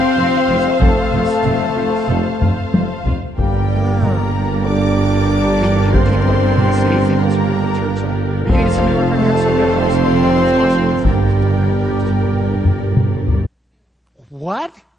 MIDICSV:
0, 0, Header, 1, 13, 480
1, 0, Start_track
1, 0, Key_signature, -2, "minor"
1, 0, Tempo, 638978
1, 614, Time_signature, 4, 2, 24, 8
1, 10119, End_track
2, 0, Start_track
2, 0, Title_t, "Violin section"
2, 0, Program_c, 0, 48
2, 0, Note_on_c, 0, 84, 95
2, 602, Note_off_c, 0, 84, 0
2, 619, Note_on_c, 0, 81, 77
2, 2265, Note_off_c, 0, 81, 0
2, 2537, Note_on_c, 0, 79, 68
2, 2984, Note_off_c, 0, 79, 0
2, 3018, Note_on_c, 0, 82, 68
2, 3485, Note_off_c, 0, 82, 0
2, 3493, Note_on_c, 0, 86, 86
2, 4434, Note_off_c, 0, 86, 0
2, 4446, Note_on_c, 0, 84, 82
2, 5390, Note_off_c, 0, 84, 0
2, 5407, Note_on_c, 0, 82, 74
2, 6131, Note_off_c, 0, 82, 0
2, 6379, Note_on_c, 0, 77, 81
2, 6826, Note_off_c, 0, 77, 0
2, 6866, Note_on_c, 0, 81, 76
2, 7340, Note_off_c, 0, 81, 0
2, 7353, Note_on_c, 0, 84, 90
2, 8285, Note_off_c, 0, 84, 0
2, 8307, Note_on_c, 0, 79, 59
2, 9712, Note_off_c, 0, 79, 0
2, 10119, End_track
3, 0, Start_track
3, 0, Title_t, "Violin section"
3, 0, Program_c, 1, 48
3, 0, Note_on_c, 1, 72, 101
3, 0, Note_on_c, 1, 77, 98
3, 2348, Note_off_c, 1, 72, 0
3, 2352, Note_off_c, 1, 77, 0
3, 2525, Note_on_c, 1, 70, 62
3, 2525, Note_on_c, 1, 74, 65
3, 6340, Note_off_c, 1, 70, 0
3, 6340, Note_off_c, 1, 74, 0
3, 6380, Note_on_c, 1, 72, 78
3, 6381, Note_on_c, 1, 77, 73
3, 8268, Note_off_c, 1, 72, 0
3, 8268, Note_off_c, 1, 77, 0
3, 8297, Note_on_c, 1, 74, 52
3, 8301, Note_on_c, 1, 70, 52
3, 10035, Note_off_c, 1, 74, 0
3, 10037, Note_off_c, 1, 70, 0
3, 10119, End_track
4, 0, Start_track
4, 0, Title_t, "Trumpet"
4, 0, Program_c, 2, 56
4, 0, Note_on_c, 2, 72, 94
4, 594, Note_off_c, 2, 72, 0
4, 620, Note_on_c, 2, 69, 78
4, 2265, Note_off_c, 2, 69, 0
4, 2537, Note_on_c, 2, 67, 69
4, 3011, Note_on_c, 2, 70, 69
4, 3022, Note_off_c, 2, 67, 0
4, 3493, Note_on_c, 2, 74, 86
4, 3504, Note_off_c, 2, 70, 0
4, 4454, Note_on_c, 2, 72, 80
4, 4466, Note_off_c, 2, 74, 0
4, 5414, Note_off_c, 2, 72, 0
4, 5419, Note_on_c, 2, 70, 77
4, 6122, Note_off_c, 2, 70, 0
4, 6382, Note_on_c, 2, 65, 85
4, 6828, Note_off_c, 2, 65, 0
4, 6857, Note_on_c, 2, 69, 82
4, 7326, Note_off_c, 2, 69, 0
4, 7332, Note_on_c, 2, 72, 100
4, 8274, Note_off_c, 2, 72, 0
4, 8295, Note_on_c, 2, 67, 62
4, 9706, Note_off_c, 2, 67, 0
4, 10119, End_track
5, 0, Start_track
5, 0, Title_t, "Woodwind section"
5, 0, Program_c, 3, 71
5, 0, Note_on_c, 3, 53, 104
5, 0, Note_on_c, 3, 60, 115
5, 0, Note_on_c, 3, 72, 111
5, 0, Note_on_c, 3, 77, 107
5, 2299, Note_off_c, 3, 60, 0
5, 2300, Note_off_c, 3, 53, 0
5, 2304, Note_off_c, 3, 72, 0
5, 2304, Note_off_c, 3, 77, 0
5, 2538, Note_on_c, 3, 62, 69
5, 2540, Note_on_c, 3, 70, 67
5, 2541, Note_on_c, 3, 58, 69
5, 2544, Note_on_c, 3, 79, 69
5, 6367, Note_on_c, 3, 81, 86
5, 6372, Note_on_c, 3, 60, 86
5, 6374, Note_on_c, 3, 65, 83
5, 6374, Note_on_c, 3, 72, 77
5, 6377, Note_off_c, 3, 62, 0
5, 6377, Note_off_c, 3, 70, 0
5, 6378, Note_off_c, 3, 58, 0
5, 6379, Note_off_c, 3, 79, 0
5, 8289, Note_on_c, 3, 70, 55
5, 8291, Note_off_c, 3, 81, 0
5, 8291, Note_on_c, 3, 79, 59
5, 8292, Note_on_c, 3, 62, 57
5, 8294, Note_off_c, 3, 60, 0
5, 8295, Note_off_c, 3, 65, 0
5, 8295, Note_off_c, 3, 72, 0
5, 8296, Note_on_c, 3, 67, 62
5, 9972, Note_off_c, 3, 70, 0
5, 9973, Note_off_c, 3, 62, 0
5, 9973, Note_off_c, 3, 79, 0
5, 9975, Note_off_c, 3, 67, 0
5, 10119, End_track
6, 0, Start_track
6, 0, Title_t, "Viola section"
6, 0, Program_c, 4, 48
6, 137, Note_on_c, 4, 60, 72
6, 197, Note_off_c, 4, 60, 0
6, 377, Note_on_c, 4, 65, 59
6, 437, Note_off_c, 4, 65, 0
6, 604, Note_on_c, 4, 69, 73
6, 832, Note_off_c, 4, 69, 0
6, 850, Note_on_c, 4, 65, 54
6, 910, Note_off_c, 4, 65, 0
6, 1081, Note_on_c, 4, 60, 50
6, 1141, Note_off_c, 4, 60, 0
6, 1312, Note_on_c, 4, 65, 46
6, 1372, Note_off_c, 4, 65, 0
6, 1550, Note_on_c, 4, 69, 54
6, 1783, Note_off_c, 4, 69, 0
6, 1803, Note_on_c, 4, 65, 44
6, 1863, Note_off_c, 4, 65, 0
6, 2049, Note_on_c, 4, 60, 48
6, 2109, Note_off_c, 4, 60, 0
6, 2295, Note_on_c, 4, 65, 48
6, 2355, Note_off_c, 4, 65, 0
6, 2531, Note_on_c, 4, 67, 59
6, 2532, Note_on_c, 4, 70, 55
6, 6343, Note_off_c, 4, 67, 0
6, 6380, Note_on_c, 4, 69, 65
6, 6824, Note_off_c, 4, 70, 0
6, 6844, Note_off_c, 4, 69, 0
6, 6853, Note_on_c, 4, 69, 66
6, 8294, Note_off_c, 4, 69, 0
6, 8298, Note_on_c, 4, 67, 45
6, 8301, Note_on_c, 4, 70, 49
6, 10036, Note_off_c, 4, 67, 0
6, 10067, Note_off_c, 4, 70, 0
6, 10119, End_track
7, 0, Start_track
7, 0, Title_t, "French horn section"
7, 0, Program_c, 5, 60
7, 0, Note_on_c, 5, 60, 113
7, 610, Note_on_c, 5, 57, 98
7, 611, Note_off_c, 5, 60, 0
7, 2260, Note_off_c, 5, 57, 0
7, 2547, Note_on_c, 5, 55, 83
7, 2990, Note_off_c, 5, 55, 0
7, 3013, Note_on_c, 5, 58, 82
7, 3483, Note_off_c, 5, 58, 0
7, 3503, Note_on_c, 5, 62, 95
7, 4447, Note_on_c, 5, 60, 100
7, 4458, Note_off_c, 5, 62, 0
7, 5410, Note_off_c, 5, 60, 0
7, 5416, Note_on_c, 5, 58, 89
7, 6135, Note_off_c, 5, 58, 0
7, 6379, Note_on_c, 5, 53, 101
7, 6827, Note_off_c, 5, 53, 0
7, 6857, Note_on_c, 5, 57, 106
7, 7336, Note_off_c, 5, 57, 0
7, 7357, Note_on_c, 5, 60, 119
7, 8301, Note_on_c, 5, 55, 74
7, 8306, Note_off_c, 5, 60, 0
7, 9709, Note_off_c, 5, 55, 0
7, 10119, End_track
8, 0, Start_track
8, 0, Title_t, "Trombone section"
8, 0, Program_c, 6, 61
8, 606, Note_on_c, 6, 48, 65
8, 608, Note_on_c, 6, 60, 70
8, 776, Note_off_c, 6, 48, 0
8, 777, Note_off_c, 6, 60, 0
8, 1577, Note_on_c, 6, 60, 58
8, 1579, Note_on_c, 6, 48, 60
8, 1743, Note_off_c, 6, 60, 0
8, 1744, Note_off_c, 6, 48, 0
8, 2546, Note_on_c, 6, 50, 62
8, 2549, Note_on_c, 6, 58, 64
8, 2709, Note_off_c, 6, 50, 0
8, 2710, Note_off_c, 6, 58, 0
8, 3492, Note_on_c, 6, 50, 60
8, 3504, Note_on_c, 6, 58, 57
8, 3660, Note_off_c, 6, 50, 0
8, 3667, Note_off_c, 6, 58, 0
8, 4455, Note_on_c, 6, 58, 67
8, 4456, Note_on_c, 6, 50, 63
8, 4622, Note_off_c, 6, 50, 0
8, 4622, Note_off_c, 6, 58, 0
8, 5419, Note_on_c, 6, 58, 63
8, 5424, Note_on_c, 6, 50, 67
8, 5584, Note_off_c, 6, 58, 0
8, 5587, Note_off_c, 6, 50, 0
8, 6379, Note_on_c, 6, 53, 71
8, 6382, Note_on_c, 6, 60, 73
8, 6544, Note_off_c, 6, 53, 0
8, 6546, Note_off_c, 6, 60, 0
8, 7326, Note_on_c, 6, 57, 71
8, 7333, Note_on_c, 6, 53, 70
8, 7496, Note_off_c, 6, 57, 0
8, 7501, Note_off_c, 6, 53, 0
8, 8304, Note_on_c, 6, 58, 53
8, 8306, Note_on_c, 6, 50, 52
8, 8468, Note_off_c, 6, 58, 0
8, 8470, Note_off_c, 6, 50, 0
8, 9251, Note_on_c, 6, 50, 41
8, 9252, Note_on_c, 6, 58, 42
8, 9420, Note_off_c, 6, 50, 0
8, 9420, Note_off_c, 6, 58, 0
8, 10119, End_track
9, 0, Start_track
9, 0, Title_t, "Timpani"
9, 0, Program_c, 7, 47
9, 8307, Note_on_c, 7, 43, 28
9, 8350, Note_off_c, 7, 43, 0
9, 8359, Note_on_c, 7, 43, 30
9, 8408, Note_off_c, 7, 43, 0
9, 8420, Note_on_c, 7, 43, 28
9, 8466, Note_off_c, 7, 43, 0
9, 8476, Note_on_c, 7, 43, 27
9, 8523, Note_off_c, 7, 43, 0
9, 8706, Note_on_c, 7, 43, 32
9, 8740, Note_off_c, 7, 43, 0
9, 8865, Note_on_c, 7, 43, 32
9, 8915, Note_off_c, 7, 43, 0
9, 8982, Note_on_c, 7, 43, 36
9, 9020, Note_off_c, 7, 43, 0
9, 9029, Note_on_c, 7, 43, 36
9, 9081, Note_off_c, 7, 43, 0
9, 9092, Note_on_c, 7, 43, 39
9, 9134, Note_off_c, 7, 43, 0
9, 9143, Note_on_c, 7, 43, 36
9, 9184, Note_off_c, 7, 43, 0
9, 9193, Note_on_c, 7, 43, 42
9, 9240, Note_off_c, 7, 43, 0
9, 9249, Note_on_c, 7, 43, 44
9, 9296, Note_off_c, 7, 43, 0
9, 9305, Note_on_c, 7, 43, 42
9, 9353, Note_off_c, 7, 43, 0
9, 9362, Note_on_c, 7, 43, 41
9, 9411, Note_off_c, 7, 43, 0
9, 9420, Note_on_c, 7, 43, 47
9, 9461, Note_off_c, 7, 43, 0
9, 9470, Note_on_c, 7, 43, 49
9, 9517, Note_off_c, 7, 43, 0
9, 9526, Note_on_c, 7, 43, 48
9, 9580, Note_off_c, 7, 43, 0
9, 9589, Note_on_c, 7, 43, 54
9, 9639, Note_off_c, 7, 43, 0
9, 9648, Note_on_c, 7, 43, 52
9, 9694, Note_off_c, 7, 43, 0
9, 9703, Note_on_c, 7, 43, 53
9, 9747, Note_off_c, 7, 43, 0
9, 9756, Note_on_c, 7, 43, 59
9, 9807, Note_off_c, 7, 43, 0
9, 9816, Note_on_c, 7, 43, 57
9, 9864, Note_off_c, 7, 43, 0
9, 9873, Note_on_c, 7, 43, 57
9, 9923, Note_off_c, 7, 43, 0
9, 9932, Note_on_c, 7, 43, 60
9, 9979, Note_off_c, 7, 43, 0
9, 9988, Note_on_c, 7, 43, 64
9, 10032, Note_off_c, 7, 43, 0
9, 10041, Note_on_c, 7, 43, 67
9, 10087, Note_off_c, 7, 43, 0
9, 10119, End_track
10, 0, Start_track
10, 0, Title_t, "Cello section"
10, 0, Program_c, 8, 48
10, 138, Note_on_c, 8, 41, 65
10, 198, Note_off_c, 8, 41, 0
10, 375, Note_on_c, 8, 41, 60
10, 435, Note_off_c, 8, 41, 0
10, 619, Note_on_c, 8, 41, 72
10, 679, Note_off_c, 8, 41, 0
10, 857, Note_on_c, 8, 41, 57
10, 917, Note_off_c, 8, 41, 0
10, 1094, Note_on_c, 8, 41, 49
10, 1154, Note_off_c, 8, 41, 0
10, 1324, Note_on_c, 8, 41, 48
10, 1384, Note_off_c, 8, 41, 0
10, 1569, Note_on_c, 8, 41, 65
10, 1630, Note_off_c, 8, 41, 0
10, 1810, Note_on_c, 8, 41, 47
10, 1870, Note_off_c, 8, 41, 0
10, 2053, Note_on_c, 8, 41, 46
10, 2113, Note_off_c, 8, 41, 0
10, 2302, Note_on_c, 8, 41, 45
10, 2362, Note_off_c, 8, 41, 0
10, 2539, Note_on_c, 8, 43, 61
10, 6347, Note_off_c, 8, 43, 0
10, 6374, Note_on_c, 8, 41, 80
10, 8265, Note_off_c, 8, 41, 0
10, 8300, Note_on_c, 8, 43, 52
10, 10037, Note_off_c, 8, 43, 0
10, 10119, End_track
11, 0, Start_track
11, 0, Title_t, "Double bass section"
11, 0, Program_c, 10, 48
11, 133, Note_on_c, 10, 29, 67
11, 193, Note_off_c, 10, 29, 0
11, 375, Note_on_c, 10, 29, 61
11, 435, Note_off_c, 10, 29, 0
11, 604, Note_on_c, 10, 29, 72
11, 664, Note_off_c, 10, 29, 0
11, 850, Note_on_c, 10, 29, 52
11, 910, Note_off_c, 10, 29, 0
11, 1085, Note_on_c, 10, 29, 49
11, 1145, Note_off_c, 10, 29, 0
11, 1333, Note_on_c, 10, 29, 47
11, 1393, Note_off_c, 10, 29, 0
11, 1568, Note_on_c, 10, 29, 68
11, 1628, Note_off_c, 10, 29, 0
11, 1815, Note_on_c, 10, 29, 49
11, 1876, Note_off_c, 10, 29, 0
11, 2050, Note_on_c, 10, 29, 47
11, 2110, Note_off_c, 10, 29, 0
11, 2286, Note_on_c, 10, 29, 44
11, 2346, Note_off_c, 10, 29, 0
11, 2526, Note_on_c, 10, 31, 60
11, 6340, Note_off_c, 10, 31, 0
11, 6379, Note_on_c, 10, 29, 74
11, 8267, Note_off_c, 10, 29, 0
11, 8301, Note_on_c, 10, 31, 52
11, 10037, Note_off_c, 10, 31, 0
11, 10119, End_track
12, 0, Start_track
12, 0, Title_t, "Tuba"
12, 0, Program_c, 11, 58
12, 131, Note_on_c, 11, 29, 65
12, 227, Note_off_c, 11, 29, 0
12, 379, Note_on_c, 11, 29, 59
12, 474, Note_off_c, 11, 29, 0
12, 613, Note_on_c, 11, 29, 80
12, 709, Note_off_c, 11, 29, 0
12, 861, Note_on_c, 11, 29, 49
12, 955, Note_off_c, 11, 29, 0
12, 1095, Note_on_c, 11, 29, 52
12, 1191, Note_off_c, 11, 29, 0
12, 1338, Note_on_c, 11, 29, 46
12, 1433, Note_off_c, 11, 29, 0
12, 1579, Note_on_c, 11, 29, 70
12, 1674, Note_off_c, 11, 29, 0
12, 1815, Note_on_c, 11, 29, 47
12, 1910, Note_off_c, 11, 29, 0
12, 2059, Note_on_c, 11, 29, 42
12, 2154, Note_off_c, 11, 29, 0
12, 2295, Note_on_c, 11, 29, 43
12, 2390, Note_off_c, 11, 29, 0
12, 2533, Note_on_c, 11, 31, 59
12, 6344, Note_off_c, 11, 31, 0
12, 6381, Note_on_c, 11, 29, 77
12, 8165, Note_off_c, 11, 29, 0
12, 8293, Note_on_c, 11, 31, 53
12, 10033, Note_off_c, 11, 31, 0
12, 10119, End_track
13, 0, Start_track
13, 0, Title_t, "Taiko and cinematic ensemble drums"
13, 615, Note_on_c, 9, 41, 98
13, 690, Note_off_c, 9, 41, 0
13, 1096, Note_on_c, 9, 47, 58
13, 1172, Note_off_c, 9, 47, 0
13, 1815, Note_on_c, 9, 45, 82
13, 1890, Note_off_c, 9, 45, 0
13, 2058, Note_on_c, 9, 48, 87
13, 2133, Note_off_c, 9, 48, 0
13, 2300, Note_on_c, 9, 43, 81
13, 2375, Note_off_c, 9, 43, 0
13, 2543, Note_on_c, 9, 41, 90
13, 2618, Note_off_c, 9, 41, 0
13, 3024, Note_on_c, 9, 47, 57
13, 3099, Note_off_c, 9, 47, 0
13, 4462, Note_on_c, 9, 41, 93
13, 4537, Note_off_c, 9, 41, 0
13, 4938, Note_on_c, 9, 47, 55
13, 5013, Note_off_c, 9, 47, 0
13, 6382, Note_on_c, 9, 41, 93
13, 6457, Note_off_c, 9, 41, 0
13, 8301, Note_on_c, 9, 41, 87
13, 8376, Note_off_c, 9, 41, 0
13, 9502, Note_on_c, 9, 45, 70
13, 9577, Note_off_c, 9, 45, 0
13, 9741, Note_on_c, 9, 47, 72
13, 9816, Note_off_c, 9, 47, 0
13, 9975, Note_on_c, 9, 43, 72
13, 10050, Note_off_c, 9, 43, 0
13, 10119, End_track
0, 0, End_of_file